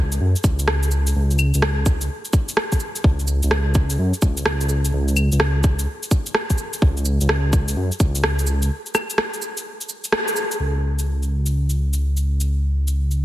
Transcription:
Already playing: C#2
0.12 shaker
0.20 F#2
0.36 shaker
0.44 C#2, kick, cabasa
0.59 shaker
0.68 cross-stick
0.83 shaker
0.91 cabasa
1.07 shaker
1.15 C#2
1.31 shaker
1.39 cabasa, claves
1.54 C#2, shaker
1.62 cross-stick
1.86 kick, cabasa
2.01 shaker
2.25 shaker
2.33 kick, cabasa
2.49 shaker
2.57 cross-stick
2.72 kick, shaker
2.80 cabasa
2.96 shaker
3.04 C#2, kick
3.19 shaker
3.27 cabasa
3.43 C#2, shaker
3.51 cross-stick
3.75 kick, cabasa
3.90 shaker
3.99 F#2
4.14 shaker
4.22 C#2, kick, cabasa
4.37 shaker
4.46 cross-stick
4.61 shaker
4.69 cabasa
4.85 shaker
4.93 C#2
5.08 shaker
5.16 cabasa, claves
5.32 C#2, shaker
5.40 cross-stick
5.64 kick, cabasa
5.79 shaker
6.03 shaker
6.11 kick, cabasa
6.26 shaker
6.35 cross-stick
6.50 kick, shaker
6.58 cabasa
6.73 shaker
6.82 C#2, kick
6.97 shaker
7.05 cabasa
7.21 C#2, shaker
7.29 cross-stick
7.53 kick, cabasa
7.68 shaker
7.76 F#2
7.92 shaker
8.00 C#2, kick, cabasa
8.15 shaker
8.24 cross-stick
8.39 shaker
8.47 cabasa
8.62 shaker
8.86 shaker
8.95 cross-stick, cabasa, claves
9.10 shaker
9.18 cross-stick
9.34 shaker
9.42 cabasa
9.57 shaker
9.81 shaker
9.89 cabasa
10.04 shaker
10.12 cross-stick
10.28 shaker
10.36 cabasa
10.51 shaker
10.60 C#2
10.99 shaker
11.23 shaker
11.46 shaker
11.70 shaker
11.93 shaker
12.17 shaker
12.40 shaker
12.87 shaker
13.11 shaker

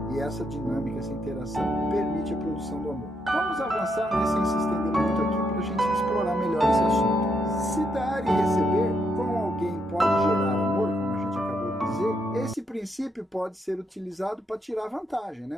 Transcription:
Already playing: A1 A2 E3 A3 C#4 A4 A5
0.65 E3 A3 C#4
1.55 D2 F#3 A3 D4 A4 F#5 A5
3.26 F#5 D6 F#6
3.70 E5 E6
4.11 D2 F#3 A3 D4 D5 A5 D6
4.94 D2 G3 A3 C#4 C#5 A5 C#6
5.79 B4 B5
6.61 D2 G3 A3 C#4 A4 E5 A5
8.26 F#2 F#3 A3 D4 A4 F#5 A5
10.00 G2 B3 D4 G4 E5 B5 E6
11.36 D5 D6
11.80 A2 A3 C#4 E4 C#5 A5 C#6

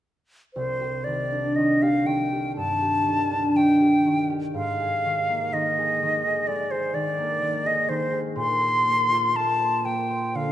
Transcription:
0.54 C2 C5
0.81 G4
1.04 D#3 D5
1.31 D4
1.56 D#3 D#5
1.82 G4 F5
2.06 D#3 G5
2.32 G4
2.57 G2 A5
2.82 G4
3.06 D#3
3.31 D4
3.56 D#3 G5
3.81 G4
4.06 D#3
4.30 G4
4.54 G#2 F5
4.80 G#4
5.05 D#3
5.29 A#3
5.53 D#3 D#5
5.78 G#4
6.03 D#3
6.27 G#4
6.47 G#3 D5
6.71 G#4 C5
6.94 D#3 D5
7.18 A#3
7.42 D#3
7.65 G#4 D#5
7.89 D#3 C5
8.11 G#4
8.36 A#2 C6
8.60 C5
8.84 A#3
9.10 F4
9.34 A#3 A5
9.59 C5
9.85 A#3 G5
10.10 C5
10.34 D3 F5

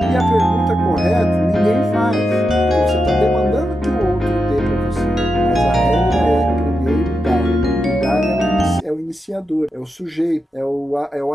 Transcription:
0.01 F2 G3 A#3 D4 E4 G5
0.20 A5
0.39 G#3 C4 D#4 F4 G#5
0.78 G#3 C4 D#4 F4
0.96 F2 D#5
1.15 G#3 C4 D#4 F4
1.54 G#2 G#3 C4 D#4 F4
1.92 A#3 C4 D#4 F#4
2.13 D#4 G#4 C5 D#5
2.29 A#3 C4 D#4 F#4
2.49 D#2 F#4 C5 D#5 F#5
2.67 A#3 C4 D#4 F#4 C5 G#5
2.71 G#4 D#5
2.89 F4 F5
3.06 C#2 A#3 C4 D#4 F#4 C5 D#5 F#5
3.44 G#3 C4 D#4 F4
3.82 G#3 C4 D#4 F4
4.01 G#1
4.20 G#3 C4 D#4 F4
4.58 F1 G#3 C4 D#4 F4
4.96 G#3 B3 D#4 F4
5.17 F4 G#4 B4 F5
5.34 G#3 B3 D#4 F4
5.53 A#1 G#4 D#5 F5 G#5
5.72 G#3 C4 D4 F4 A#4 D5 F5 A#5
5.93 F#4 F#5
6.10 D#2 G#3 C4 D4 F4 G#4 D5 F5 G#5
6.48 F#3 A#3 C#4 F4
6.86 F#3 A#3 C#4 F4
7.06 D#2
7.25 F#3 A#3 C#4 F4
7.45 F4
7.63 C2 F#3 A#3 C#4 F4 A#4
7.84 C#5
8.00 G3 A#3 D4 D#4 D#5
8.23 E5
8.38 G3 A#3 D4 D#4 F5
8.58 F2 G5
8.77 F3 A3

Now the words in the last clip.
E a pergunta correta ninguém faz, porque você está demandando que o outro dê para você. Mas a regra é primeiro dar. O dar é o, inici, é o iniciador, é o sujeito, é o, é o